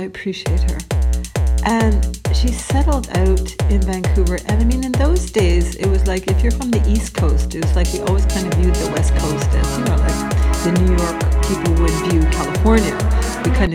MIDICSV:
0, 0, Header, 1, 4, 480
1, 0, Start_track
1, 0, Tempo, 447761
1, 494, Time_signature, 4, 2, 24, 8
1, 14652, End_track
2, 0, Start_track
2, 0, Title_t, "Supersaw synth"
2, 0, Program_c, 0, 81
2, 8174, Note_on_c, 0, 56, 75
2, 8174, Note_on_c, 0, 64, 71
2, 8174, Note_on_c, 0, 68, 88
2, 8175, Note_on_c, 0, 49, 80
2, 11976, Note_off_c, 0, 68, 0
2, 12014, Note_on_c, 0, 66, 88
2, 14652, Note_off_c, 0, 49, 0
2, 14652, Note_off_c, 0, 56, 0
2, 14652, Note_off_c, 0, 64, 0
2, 14652, Note_off_c, 0, 66, 0
2, 14652, End_track
3, 0, Start_track
3, 0, Title_t, "Riser"
3, 0, Program_c, 1, 103
3, 12014, Note_on_c, 1, 60, 75
3, 14652, Note_off_c, 1, 60, 0
3, 14652, End_track
4, 0, Start_track
4, 0, Title_t, "Drums"
4, 494, Note_on_c, 9, 36, 113
4, 494, Note_on_c, 9, 42, 90
4, 601, Note_off_c, 9, 36, 0
4, 601, Note_off_c, 9, 42, 0
4, 614, Note_on_c, 9, 42, 39
4, 721, Note_off_c, 9, 42, 0
4, 734, Note_on_c, 9, 42, 65
4, 841, Note_off_c, 9, 42, 0
4, 854, Note_on_c, 9, 42, 38
4, 961, Note_off_c, 9, 42, 0
4, 973, Note_on_c, 9, 36, 115
4, 974, Note_on_c, 9, 42, 92
4, 1081, Note_off_c, 9, 36, 0
4, 1081, Note_off_c, 9, 42, 0
4, 1094, Note_on_c, 9, 42, 39
4, 1201, Note_off_c, 9, 42, 0
4, 1214, Note_on_c, 9, 42, 66
4, 1321, Note_off_c, 9, 42, 0
4, 1334, Note_on_c, 9, 42, 38
4, 1442, Note_off_c, 9, 42, 0
4, 1453, Note_on_c, 9, 36, 110
4, 1454, Note_on_c, 9, 42, 95
4, 1561, Note_off_c, 9, 36, 0
4, 1561, Note_off_c, 9, 42, 0
4, 1574, Note_on_c, 9, 42, 39
4, 1681, Note_off_c, 9, 42, 0
4, 1694, Note_on_c, 9, 42, 65
4, 1801, Note_off_c, 9, 42, 0
4, 1814, Note_on_c, 9, 42, 38
4, 1922, Note_off_c, 9, 42, 0
4, 1933, Note_on_c, 9, 36, 115
4, 1934, Note_on_c, 9, 42, 90
4, 2041, Note_off_c, 9, 36, 0
4, 2042, Note_off_c, 9, 42, 0
4, 2054, Note_on_c, 9, 42, 38
4, 2161, Note_off_c, 9, 42, 0
4, 2174, Note_on_c, 9, 42, 40
4, 2281, Note_off_c, 9, 42, 0
4, 2294, Note_on_c, 9, 42, 35
4, 2401, Note_off_c, 9, 42, 0
4, 2413, Note_on_c, 9, 36, 114
4, 2414, Note_on_c, 9, 42, 88
4, 2521, Note_off_c, 9, 36, 0
4, 2522, Note_off_c, 9, 42, 0
4, 2534, Note_on_c, 9, 42, 38
4, 2642, Note_off_c, 9, 42, 0
4, 2654, Note_on_c, 9, 42, 64
4, 2761, Note_off_c, 9, 42, 0
4, 2774, Note_on_c, 9, 42, 36
4, 2882, Note_off_c, 9, 42, 0
4, 2893, Note_on_c, 9, 36, 118
4, 2894, Note_on_c, 9, 42, 92
4, 3001, Note_off_c, 9, 36, 0
4, 3001, Note_off_c, 9, 42, 0
4, 3014, Note_on_c, 9, 42, 40
4, 3121, Note_off_c, 9, 42, 0
4, 3134, Note_on_c, 9, 42, 64
4, 3241, Note_off_c, 9, 42, 0
4, 3254, Note_on_c, 9, 42, 38
4, 3361, Note_off_c, 9, 42, 0
4, 3374, Note_on_c, 9, 36, 117
4, 3374, Note_on_c, 9, 42, 91
4, 3481, Note_off_c, 9, 36, 0
4, 3481, Note_off_c, 9, 42, 0
4, 3494, Note_on_c, 9, 42, 39
4, 3601, Note_off_c, 9, 42, 0
4, 3614, Note_on_c, 9, 42, 64
4, 3721, Note_off_c, 9, 42, 0
4, 3734, Note_on_c, 9, 42, 36
4, 3841, Note_off_c, 9, 42, 0
4, 3854, Note_on_c, 9, 36, 123
4, 3854, Note_on_c, 9, 42, 87
4, 3961, Note_off_c, 9, 36, 0
4, 3961, Note_off_c, 9, 42, 0
4, 3974, Note_on_c, 9, 42, 38
4, 4081, Note_off_c, 9, 42, 0
4, 4094, Note_on_c, 9, 42, 38
4, 4201, Note_off_c, 9, 42, 0
4, 4214, Note_on_c, 9, 42, 35
4, 4321, Note_off_c, 9, 42, 0
4, 4334, Note_on_c, 9, 36, 119
4, 4334, Note_on_c, 9, 42, 83
4, 4441, Note_off_c, 9, 36, 0
4, 4441, Note_off_c, 9, 42, 0
4, 4454, Note_on_c, 9, 42, 38
4, 4561, Note_off_c, 9, 42, 0
4, 4574, Note_on_c, 9, 42, 62
4, 4681, Note_off_c, 9, 42, 0
4, 4694, Note_on_c, 9, 42, 36
4, 4801, Note_off_c, 9, 42, 0
4, 4814, Note_on_c, 9, 36, 118
4, 4814, Note_on_c, 9, 42, 87
4, 4921, Note_off_c, 9, 36, 0
4, 4921, Note_off_c, 9, 42, 0
4, 4934, Note_on_c, 9, 42, 37
4, 5041, Note_off_c, 9, 42, 0
4, 5054, Note_on_c, 9, 42, 63
4, 5161, Note_off_c, 9, 42, 0
4, 5174, Note_on_c, 9, 42, 35
4, 5281, Note_off_c, 9, 42, 0
4, 5294, Note_on_c, 9, 36, 120
4, 5294, Note_on_c, 9, 42, 92
4, 5401, Note_off_c, 9, 36, 0
4, 5401, Note_off_c, 9, 42, 0
4, 5413, Note_on_c, 9, 42, 38
4, 5521, Note_off_c, 9, 42, 0
4, 5533, Note_on_c, 9, 42, 63
4, 5641, Note_off_c, 9, 42, 0
4, 5653, Note_on_c, 9, 42, 37
4, 5760, Note_off_c, 9, 42, 0
4, 5773, Note_on_c, 9, 42, 85
4, 5774, Note_on_c, 9, 36, 124
4, 5880, Note_off_c, 9, 42, 0
4, 5881, Note_off_c, 9, 36, 0
4, 5893, Note_on_c, 9, 42, 38
4, 6000, Note_off_c, 9, 42, 0
4, 6013, Note_on_c, 9, 42, 39
4, 6120, Note_off_c, 9, 42, 0
4, 6133, Note_on_c, 9, 42, 34
4, 6241, Note_off_c, 9, 42, 0
4, 6254, Note_on_c, 9, 36, 121
4, 6254, Note_on_c, 9, 42, 84
4, 6361, Note_off_c, 9, 36, 0
4, 6361, Note_off_c, 9, 42, 0
4, 6374, Note_on_c, 9, 42, 35
4, 6481, Note_off_c, 9, 42, 0
4, 6494, Note_on_c, 9, 42, 59
4, 6601, Note_off_c, 9, 42, 0
4, 6614, Note_on_c, 9, 42, 36
4, 6721, Note_off_c, 9, 42, 0
4, 6734, Note_on_c, 9, 36, 122
4, 6734, Note_on_c, 9, 42, 86
4, 6841, Note_off_c, 9, 36, 0
4, 6841, Note_off_c, 9, 42, 0
4, 6854, Note_on_c, 9, 42, 37
4, 6961, Note_off_c, 9, 42, 0
4, 6974, Note_on_c, 9, 42, 60
4, 7081, Note_off_c, 9, 42, 0
4, 7094, Note_on_c, 9, 42, 35
4, 7201, Note_off_c, 9, 42, 0
4, 7214, Note_on_c, 9, 36, 118
4, 7214, Note_on_c, 9, 42, 87
4, 7321, Note_off_c, 9, 36, 0
4, 7321, Note_off_c, 9, 42, 0
4, 7334, Note_on_c, 9, 42, 37
4, 7441, Note_off_c, 9, 42, 0
4, 7454, Note_on_c, 9, 42, 60
4, 7561, Note_off_c, 9, 42, 0
4, 7574, Note_on_c, 9, 42, 35
4, 7681, Note_off_c, 9, 42, 0
4, 7694, Note_on_c, 9, 36, 121
4, 7694, Note_on_c, 9, 42, 82
4, 7801, Note_off_c, 9, 36, 0
4, 7801, Note_off_c, 9, 42, 0
4, 7814, Note_on_c, 9, 42, 36
4, 7922, Note_off_c, 9, 42, 0
4, 7934, Note_on_c, 9, 42, 36
4, 8042, Note_off_c, 9, 42, 0
4, 8054, Note_on_c, 9, 42, 31
4, 8162, Note_off_c, 9, 42, 0
4, 8173, Note_on_c, 9, 36, 115
4, 8174, Note_on_c, 9, 42, 87
4, 8281, Note_off_c, 9, 36, 0
4, 8281, Note_off_c, 9, 42, 0
4, 8294, Note_on_c, 9, 42, 37
4, 8401, Note_off_c, 9, 42, 0
4, 8414, Note_on_c, 9, 46, 100
4, 8521, Note_off_c, 9, 46, 0
4, 8534, Note_on_c, 9, 42, 36
4, 8641, Note_off_c, 9, 42, 0
4, 8654, Note_on_c, 9, 36, 113
4, 8654, Note_on_c, 9, 42, 84
4, 8761, Note_off_c, 9, 36, 0
4, 8761, Note_off_c, 9, 42, 0
4, 8774, Note_on_c, 9, 42, 37
4, 8881, Note_off_c, 9, 42, 0
4, 8894, Note_on_c, 9, 46, 93
4, 9001, Note_off_c, 9, 46, 0
4, 9014, Note_on_c, 9, 42, 35
4, 9121, Note_off_c, 9, 42, 0
4, 9134, Note_on_c, 9, 36, 117
4, 9134, Note_on_c, 9, 42, 87
4, 9241, Note_off_c, 9, 36, 0
4, 9241, Note_off_c, 9, 42, 0
4, 9254, Note_on_c, 9, 42, 37
4, 9361, Note_off_c, 9, 42, 0
4, 9374, Note_on_c, 9, 46, 102
4, 9481, Note_off_c, 9, 46, 0
4, 9494, Note_on_c, 9, 42, 37
4, 9601, Note_off_c, 9, 42, 0
4, 9613, Note_on_c, 9, 42, 82
4, 9614, Note_on_c, 9, 36, 113
4, 9721, Note_off_c, 9, 36, 0
4, 9721, Note_off_c, 9, 42, 0
4, 9734, Note_on_c, 9, 42, 37
4, 9841, Note_off_c, 9, 42, 0
4, 9854, Note_on_c, 9, 46, 89
4, 9961, Note_off_c, 9, 46, 0
4, 9974, Note_on_c, 9, 42, 33
4, 10081, Note_off_c, 9, 42, 0
4, 10093, Note_on_c, 9, 42, 88
4, 10094, Note_on_c, 9, 36, 114
4, 10201, Note_off_c, 9, 36, 0
4, 10201, Note_off_c, 9, 42, 0
4, 10214, Note_on_c, 9, 42, 39
4, 10321, Note_off_c, 9, 42, 0
4, 10334, Note_on_c, 9, 46, 98
4, 10441, Note_off_c, 9, 46, 0
4, 10453, Note_on_c, 9, 42, 37
4, 10561, Note_off_c, 9, 42, 0
4, 10573, Note_on_c, 9, 42, 91
4, 10574, Note_on_c, 9, 36, 114
4, 10680, Note_off_c, 9, 42, 0
4, 10681, Note_off_c, 9, 36, 0
4, 10694, Note_on_c, 9, 42, 38
4, 10801, Note_off_c, 9, 42, 0
4, 10813, Note_on_c, 9, 46, 86
4, 10921, Note_off_c, 9, 46, 0
4, 10934, Note_on_c, 9, 42, 37
4, 11041, Note_off_c, 9, 42, 0
4, 11054, Note_on_c, 9, 36, 107
4, 11054, Note_on_c, 9, 42, 90
4, 11161, Note_off_c, 9, 36, 0
4, 11161, Note_off_c, 9, 42, 0
4, 11174, Note_on_c, 9, 42, 39
4, 11281, Note_off_c, 9, 42, 0
4, 11294, Note_on_c, 9, 46, 98
4, 11401, Note_off_c, 9, 46, 0
4, 11414, Note_on_c, 9, 42, 37
4, 11521, Note_off_c, 9, 42, 0
4, 11534, Note_on_c, 9, 36, 113
4, 11534, Note_on_c, 9, 42, 86
4, 11641, Note_off_c, 9, 36, 0
4, 11641, Note_off_c, 9, 42, 0
4, 11654, Note_on_c, 9, 42, 37
4, 11761, Note_off_c, 9, 42, 0
4, 11774, Note_on_c, 9, 46, 85
4, 11881, Note_off_c, 9, 46, 0
4, 11894, Note_on_c, 9, 42, 34
4, 12002, Note_off_c, 9, 42, 0
4, 12014, Note_on_c, 9, 36, 108
4, 12014, Note_on_c, 9, 42, 94
4, 12121, Note_off_c, 9, 36, 0
4, 12121, Note_off_c, 9, 42, 0
4, 12134, Note_on_c, 9, 42, 39
4, 12241, Note_off_c, 9, 42, 0
4, 12254, Note_on_c, 9, 46, 98
4, 12361, Note_off_c, 9, 46, 0
4, 12374, Note_on_c, 9, 42, 38
4, 12481, Note_off_c, 9, 42, 0
4, 12494, Note_on_c, 9, 36, 112
4, 12494, Note_on_c, 9, 42, 95
4, 12601, Note_off_c, 9, 36, 0
4, 12601, Note_off_c, 9, 42, 0
4, 12614, Note_on_c, 9, 42, 41
4, 12721, Note_off_c, 9, 42, 0
4, 12734, Note_on_c, 9, 46, 85
4, 12841, Note_off_c, 9, 46, 0
4, 12854, Note_on_c, 9, 42, 39
4, 12961, Note_off_c, 9, 42, 0
4, 12974, Note_on_c, 9, 36, 108
4, 12974, Note_on_c, 9, 42, 96
4, 13081, Note_off_c, 9, 36, 0
4, 13081, Note_off_c, 9, 42, 0
4, 13094, Note_on_c, 9, 42, 40
4, 13201, Note_off_c, 9, 42, 0
4, 13214, Note_on_c, 9, 46, 98
4, 13321, Note_off_c, 9, 46, 0
4, 13334, Note_on_c, 9, 42, 39
4, 13441, Note_off_c, 9, 42, 0
4, 13454, Note_on_c, 9, 36, 112
4, 13454, Note_on_c, 9, 42, 92
4, 13561, Note_off_c, 9, 36, 0
4, 13561, Note_off_c, 9, 42, 0
4, 13574, Note_on_c, 9, 42, 40
4, 13681, Note_off_c, 9, 42, 0
4, 13694, Note_on_c, 9, 46, 88
4, 13801, Note_off_c, 9, 46, 0
4, 13814, Note_on_c, 9, 42, 36
4, 13921, Note_off_c, 9, 42, 0
4, 13934, Note_on_c, 9, 36, 109
4, 13934, Note_on_c, 9, 42, 93
4, 14041, Note_off_c, 9, 36, 0
4, 14041, Note_off_c, 9, 42, 0
4, 14054, Note_on_c, 9, 42, 40
4, 14162, Note_off_c, 9, 42, 0
4, 14174, Note_on_c, 9, 46, 101
4, 14282, Note_off_c, 9, 46, 0
4, 14294, Note_on_c, 9, 42, 40
4, 14402, Note_off_c, 9, 42, 0
4, 14414, Note_on_c, 9, 36, 113
4, 14415, Note_on_c, 9, 42, 98
4, 14521, Note_off_c, 9, 36, 0
4, 14522, Note_off_c, 9, 42, 0
4, 14535, Note_on_c, 9, 42, 41
4, 14642, Note_off_c, 9, 42, 0
4, 14652, End_track
0, 0, End_of_file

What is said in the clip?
appreciate her. And she settled out in Vancouver. And I mean, in those days, it was like if you're from the East Coast, it was like we always kind of viewed the West Coast as, you know, like the New York people would view California. We kind